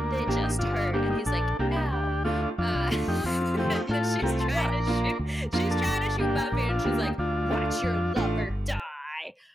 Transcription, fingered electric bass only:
Already playing: D2
0.27 A1
0.60 G1
1.26 A#1
1.59 C2
1.92 D2
2.58 F2
2.75 C2
2.91 D2
3.08 F2
3.24 F2
3.89 A2
4.22 C2
4.54 A#1
5.19 D2
5.53 F2
5.86 G1
6.52 A#1
6.85 D2
7.18 D2
7.83 F2
8.16 A1
8.48 G1

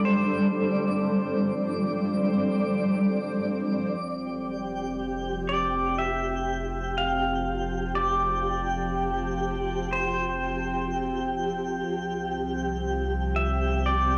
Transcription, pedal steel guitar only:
0.05 C5
5.49 D5
5.99 E5
6.98 F5
7.95 D5
9.93 C5
13.36 E5
13.86 D5

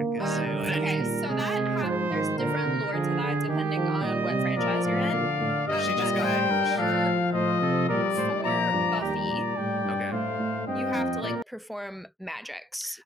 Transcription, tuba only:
0.20 D#3
0.47 D3
0.74 D#3
1.02 A#2
1.29 C3
1.56 C3
1.83 G#2
2.11 G#2
2.38 A#2
2.66 C3
2.93 D3
3.48 D#3
4.03 A#2
4.30 C3
4.58 A#2
4.86 A2
5.13 A#2
5.41 A2
5.68 G2
5.96 A#2
6.23 A2
6.51 G2
6.78 A2
7.34 A2
7.61 C3
7.89 A#2
8.17 A2
8.45 A#2
8.73 G2
9.01 D#2
9.30 A#2
9.57 A2
9.85 G2
10.12 A2
10.40 A2
10.68 G2
10.95 F2
11.22 A#2

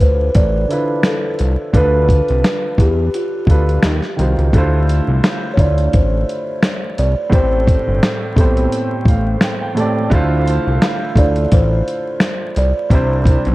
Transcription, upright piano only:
Already playing: D3 D4 E4 F4 B4
0.68 D3 D4 E4 F4
0.73 B4
1.73 D3 D4 F4 A4
1.77 B4
3.46 D3 D4 F4 A4
3.51 B4
4.17 D#3 D#4 F4 F#4
4.21 C5
4.53 D3 A3 E4 F4
4.58 C5
5.56 D3 A3 E4 F4
5.60 C5
7.30 A2 A3 C4 G4
7.35 C5
8.36 A2 A3 B3 G4
8.40 C5
8.45 C4
9.08 F5
9.44 G5
9.62 G5
9.75 A2 A3 C4 G4 A5
9.80 D5
10.10 D3 A3 E4 F4
10.15 C5
11.15 D3 A3 E4 F4
11.19 C5
12.90 C3 G3 D4 E4
12.95 C5

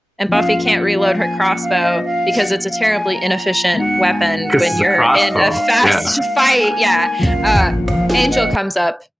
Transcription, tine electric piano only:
0.29 F3 A#3
0.34 C#4 F4
3.74 G#3 B3
3.79 D#4 F#4
7.19 F3 A#3 C#4
7.25 F4 A#4

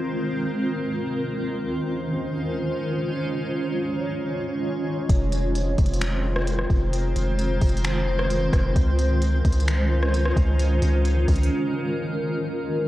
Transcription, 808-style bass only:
5.10 F1
5.78 F1
6.70 F1
7.16 F1
7.62 F1
8.53 F1
8.76 C#2
9.45 C#2
10.36 C#2
10.82 C#2
11.28 C#2

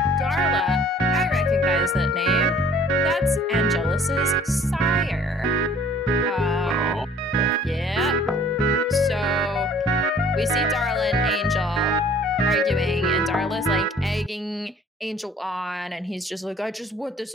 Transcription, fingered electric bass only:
0.05 F#1
0.68 C#2
1.00 A#1
1.32 F#1
1.95 C#2
2.27 A#1
2.58 F#1
3.22 C#2
3.54 A#1
3.85 F#1
4.48 C#2
4.63 C#2
4.80 A#1
4.95 G#1
5.11 G#1
5.75 B1
6.06 B1
6.38 G#1
7.01 B1
7.33 B1
7.64 E1
8.28 G#1
8.59 C#2
8.91 F#1
9.54 A#1
9.86 A#1
10.17 G#1
10.81 B1
11.13 B1
11.44 G#1
12.07 B1
12.38 B1
12.70 E1
13.34 G#1
13.65 G#1
13.97 F#1

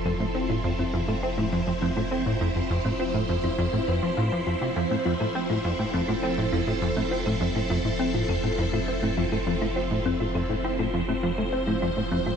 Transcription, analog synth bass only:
0.05 F2
0.20 A2
0.35 C4
0.49 A2
0.64 F2
0.79 F2
0.93 F2
1.08 A2
1.23 C4
1.38 A2
1.52 F2
1.67 F2
1.82 F2
1.97 A2
2.11 C4
2.26 A2
2.41 F2
2.56 F2
2.70 F2
2.85 A2
3.00 C4
3.14 A2
3.29 F2
3.44 F2
3.58 F2
3.73 A2
3.88 F2
4.03 F3
4.17 A2
4.32 F3
4.47 F2
4.61 C3
4.76 F2
4.91 A2
5.06 F2
5.21 A2
5.35 C4
5.50 A2
5.64 F2
5.79 A2
5.94 F2
6.08 A2
6.23 C4
6.38 A2
6.52 F2
6.67 A2
6.82 F2
6.97 A2
7.11 C4
7.26 A2
7.41 F2
7.55 A2
7.70 F2
7.85 A2
7.99 C4
8.14 A2
8.29 F2
8.44 A2
8.58 F2
8.73 A2
8.88 C4
9.02 A2
9.17 F2
9.32 A2
9.47 F2
9.61 A2
9.76 C4
9.91 A2
10.05 F2
10.20 A2
10.35 F2
10.50 A2
10.64 C4
10.79 A2
10.94 F2
11.08 A2
11.23 F2
11.38 A2
11.53 C4
11.67 A2
11.82 F2
11.97 A2
12.12 F2
12.26 A2

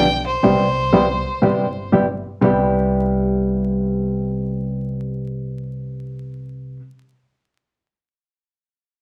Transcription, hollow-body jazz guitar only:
0.43 C3 G3 B3 E4 G4
0.93 C3 G3 B3 E4 G4
1.42 C3 G3 B3 E4 G4
1.92 C3 G3 B3 E4 G4
2.41 C3 G3 B3 E4 G4

